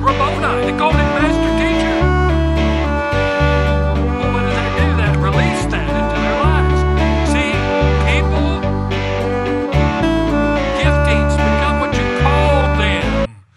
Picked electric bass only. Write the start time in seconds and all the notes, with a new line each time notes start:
Already playing: G1
0.92 D2
1.19 A1
2.01 D2
3.13 G1
3.40 D2
4.23 G1
4.78 E2
5.06 D2
5.34 D2
5.61 A1
6.44 D2
7.54 G1
7.81 D2
8.64 G1
9.74 D2
10.01 A1
10.83 D2
11.92 G1
12.20 D2
13.03 A1